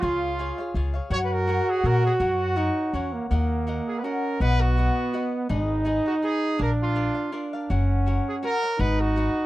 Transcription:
Already playing: trumpet F4
0.02 upright bass C#2, cavaquinho F4 G#4 C#5 F5, trumpet F4
0.39 cavaquinho F4 G#4 C#5 F5
0.58 cavaquinho G#4 C#5 F5
0.74 upright bass C#2, cavaquinho F4 G#4 C#5 F5
0.94 cavaquinho G#4 C#5 F5
1.10 upright bass F#2, cavaquinho F#4 A#4 C#5 F#5, trumpet F#4 C#5
1.24 trumpet B4
1.33 trumpet A#4
1.47 cavaquinho F#4 A#4 C#5 F#5
1.69 trumpet G#4
1.84 upright bass A#2, cavaquinho F#4 A#4 C#5 F#5, trumpet A#4
2.04 trumpet G#4, cavaquinho A#4 C#5 F#5
2.20 upright bass F#2, cavaquinho F#4 A#4 C#5 F#5, trumpet F#4
2.56 trumpet D#4, cavaquinho F#4 A#4 C#5 F#5
2.93 upright bass E2, trumpet C#4, cavaquinho F#4 A#4 C#5 F#5
3.13 trumpet A#3
3.30 upright bass D#2, trumpet A#3, cavaquinho F#4 A#4 D#5 F#5
3.67 cavaquinho F#4 A#4 D#5 F#5
3.87 trumpet G#4
3.99 trumpet B4
4.04 trumpet C#4 A#4, cavaquinho F#4 A#4 D#5 F#5
4.40 upright bass B1, trumpet B3 B4, cavaquinho F#4 B4 D#5 F#5
4.60 trumpet F#4
4.77 cavaquinho F#4 B4 D#5 F#5
5.13 cavaquinho F#4 B4 D#5 F#5
5.49 upright bass G#1, cavaquinho D#4 G#4 B4 D#5, trumpet D#4
5.85 cavaquinho D#4 G#4 B4 D#5
6.06 trumpet F#4, cavaquinho G#4 B4 D#5
6.22 cavaquinho D#4 G#4 B4 D#5, trumpet G#4
6.58 upright bass A#1, cavaquinho D4 A#4 D5 F5, trumpet D4 A#4
6.82 trumpet F4
6.95 cavaquinho D4 A#4 D5 F5
7.15 cavaquinho A#4 D5 F5
7.32 cavaquinho D4 A#4 D5 F5, trumpet D4
7.53 cavaquinho A#4 D5 F5
7.70 upright bass F#1, trumpet C#4, cavaquinho F#4 A#4 C#5 F#5
8.06 cavaquinho F#4 A#4 C#5 F#5
8.28 trumpet G#4
8.43 cavaquinho F#4 A#4 C#5 F#5, trumpet A#4
8.63 cavaquinho A#4 C#5 F#5
8.79 upright bass G#1, trumpet D#4 B4, cavaquinho F#4 G#4 B4 D#5
9.00 trumpet F#4
9.16 cavaquinho F#4 G#4 B4 D#5

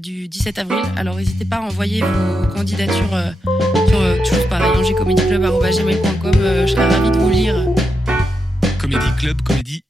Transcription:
0.40 kick, open hi-hat
0.70 hollow-body jazz guitar B3 D4 A4 C#5
0.83 tonewheel organ F#2, closed hi-hat
1.13 open hi-hat
1.26 kick, open hi-hat
1.70 tonewheel organ F#2, closed hi-hat
2.01 hollow-body jazz guitar D3 F#3 C#4 E4
2.14 kick, open hi-hat
2.44 kick
2.57 tonewheel organ F#2, closed hi-hat
2.73 snare
2.87 hollow-body jazz guitar F#3 A#3 E4, snare, open hi-hat
3.01 kick, open hi-hat
3.44 tonewheel organ F#2 C5
3.60 snare
3.74 tonewheel organ A4, snare
3.88 tonewheel organ B1, kick, crash
4.20 tonewheel organ A4
4.30 tonewheel organ A#4 B4, snare, closed hi-hat
4.60 hollow-body jazz guitar F#3 A3 D4, tonewheel organ A4
4.74 tonewheel organ F#1, kick, open hi-hat
5.06 tonewheel organ F#4
5.17 snare, closed hi-hat
5.47 tonewheel organ B4, open hi-hat
5.61 tonewheel organ E2 A4, kick, open hi-hat
5.76 snare
5.91 snare
6.04 snare, closed hi-hat
6.25 tonewheel organ F#4
6.33 tonewheel organ G4, kick, ride
6.47 tonewheel organ B1
6.77 hollow-body jazz guitar E3 B3 D4 G4, tonewheel organ E4
6.90 snare, closed hi-hat
7.20 tonewheel organ F#4, open hi-hat
7.33 tonewheel organ B1, kick, open hi-hat
7.44 tonewheel organ A4
7.56 tonewheel organ F#4
7.67 tonewheel organ F4
7.74 tonewheel organ F#4, snare, closed hi-hat
8.06 hollow-body jazz guitar A3 D4 F#4, open hi-hat
8.19 tonewheel organ F#1, kick, open hi-hat
8.62 snare, closed hi-hat
8.94 hollow-body jazz guitar A3 D4 F#4
9.06 tonewheel organ B1, kick, open hi-hat
9.49 snare, closed hi-hat

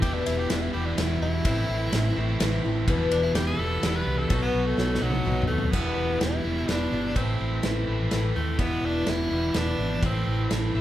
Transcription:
0.02 fingered electric bass E1, steel-string acoustic guitar E2 B2 E3 G3 B3 E4, tenor saxophone G4, kick, ride
0.14 tenor saxophone D4
0.26 fingered electric bass E1, tenor saxophone E4, ride
0.39 tenor saxophone G4
0.49 fingered electric bass E1, steel-string acoustic guitar E3 G3 B3 E4, tenor saxophone D4, snare, ride
0.62 tenor saxophone E4
0.74 fingered electric bass E1, overdriven electric guitar E2 B2, steel-string acoustic guitar E3 G3 B3 E4, tenor saxophone G4
0.86 tenor saxophone D4
0.97 fingered electric bass E1, steel-string acoustic guitar E3 G3 B3 E4, tenor saxophone E4, snare, ride
1.21 fingered electric bass E1, steel-string acoustic guitar E3 G3 B3 E4, tenor saxophone E4
1.45 fingered electric bass A1, steel-string acoustic guitar A2 E3 A3 C4 E4, kick, ride
1.69 fingered electric bass A1
1.92 fingered electric bass A1, steel-string acoustic guitar E3 A3 C4 E4, snare, ride
2.16 fingered electric bass A1, overdriven electric guitar A2 E3, steel-string acoustic guitar A3 C4 E4
2.40 fingered electric bass A1, steel-string acoustic guitar E3 A3 C4 E4, snare, ride
2.64 fingered electric bass A1, steel-string acoustic guitar A3 C4 E4
2.88 fingered electric bass E1, steel-string acoustic guitar E2 B2 E3 G3 B3 E4, kick, ride
3.11 fingered electric bass E1, tenor saxophone D4, ride
3.23 tenor saxophone E4
3.34 fingered electric bass E1, steel-string acoustic guitar E3 G3 B3 E4, tenor saxophone G4, snare, ride
3.47 tenor saxophone A4
3.58 fingered electric bass E1, overdriven electric guitar E2 B2 E3 G3 B3 E4
3.83 fingered electric bass E1, steel-string acoustic guitar E3 G3 B3 E4, snare, ride
3.96 tenor saxophone B4
4.06 fingered electric bass C2
4.18 tenor saxophone A4
4.30 fingered electric bass B1, steel-string acoustic guitar B2 F#3 B3 D#4 F#4, kick, ride
4.42 tenor saxophone B3
4.54 fingered electric bass B1
4.66 tenor saxophone A3
4.77 fingered electric bass B1, steel-string acoustic guitar F#3 B3 D#4 F#4, snare
4.95 snare
5.01 fingered electric bass B1, overdriven electric guitar B2 F#3, tenor saxophone F#3, steel-string acoustic guitar B3 D#4 F#4
5.10 high tom
5.25 fingered electric bass B1, steel-string acoustic guitar F#3 B3 D#4 F#4, mid tom
5.42 mid tom
5.47 fingered electric bass D#2, tenor saxophone A3, steel-string acoustic guitar B3 D#4 F#4
5.58 floor tom
5.72 fingered electric bass E1, steel-string acoustic guitar E2 B2 E3 G3 B3 E4, tenor saxophone B3, kick, crash
5.97 fingered electric bass E1
6.20 fingered electric bass E1, steel-string acoustic guitar E3 G3 B3 E4, tenor saxophone E4, snare, ride
6.44 fingered electric bass E1, overdriven electric guitar E2 B2, steel-string acoustic guitar E3 G3 B3 E4
6.68 fingered electric bass E1, steel-string acoustic guitar E3 G3 B3 E4, tenor saxophone D4, snare, ride
6.91 fingered electric bass G1, steel-string acoustic guitar E3 G3 B3 E4
7.15 fingered electric bass A1, steel-string acoustic guitar A2 E3 A3 C4 E4, tenor saxophone C4, kick, ride
7.41 fingered electric bass A1
7.62 fingered electric bass A1, steel-string acoustic guitar E3 A3 C4 E4, snare, ride
7.87 fingered electric bass A1, overdriven electric guitar A2 E3 A3 C4 E4
8.11 fingered electric bass A1, steel-string acoustic guitar E3 A3 C4 E4, snare, ride
8.36 fingered electric bass D#2, tenor saxophone A3, steel-string acoustic guitar A3 C4 E4
8.59 fingered electric bass E1, steel-string acoustic guitar E2 B2 E3 G3 B3 E4, tenor saxophone B3, kick, ride
8.83 fingered electric bass E1, tenor saxophone D4
9.06 fingered electric bass E1, steel-string acoustic guitar E3 G3 B3 E4, tenor saxophone E4, snare, ride
9.31 fingered electric bass E1, overdriven electric guitar E2 B2, steel-string acoustic guitar E3 G3 B3 E4
9.54 fingered electric bass E1, steel-string acoustic guitar E3 G3 B3 E4, tenor saxophone D4, snare, ride
9.79 fingered electric bass G#1, steel-string acoustic guitar E3 G3 B3 E4
10.03 fingered electric bass A1, steel-string acoustic guitar A2 E3 A3 C4 E4, tenor saxophone C4, kick, ride
10.27 fingered electric bass A1
10.51 fingered electric bass A1, steel-string acoustic guitar E3 A3 C4 E4, snare, ride
10.75 fingered electric bass A1, overdriven electric guitar A2 E3, steel-string acoustic guitar A3 C4 E4

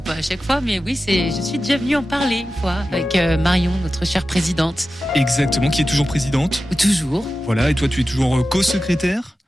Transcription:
Already playing: upright bass F#1, grand piano F3 F#3 A3 B3 C#4 D#4 D#5 F#5
0.06 brush sweep, snare, hi-hat pedal
0.41 upright bass A1
0.76 upright bass G#1
1.08 grand piano G#3 A#3
1.12 upright bass A#1, grand piano C#4, brush sweep
1.19 grand piano F4
2.20 grand piano G#5, brush sweep, snare, hi-hat pedal
2.56 upright bass C#2
2.92 upright bass B1, grand piano C#5
2.96 grand piano G#4
3.27 upright bass C#2, brush sweep
4.35 brush sweep, snare, hi-hat pedal
4.70 upright bass F2
5.01 upright bass B1, grand piano E5
5.09 grand piano C#5 F5
5.41 upright bass A#1, grand piano G#3 A#3 C#4, brush sweep
5.47 grand piano F4
6.51 brush sweep, snare, hi-hat pedal
7.22 grand piano C#4 F4
7.59 upright bass C#2, brush sweep, snare
8.32 grand piano C5
8.68 grand piano C#5, brush sweep, snare, hi-hat pedal

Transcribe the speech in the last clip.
pas à chaque fois, mais oui, c'est. Je suis déjà venue en parler une fois avec euh, Marion, notre chère présidente. Exactement, qui est toujours présidente. Toujours. Voilà, et toi tu es toujours co-secrétaire.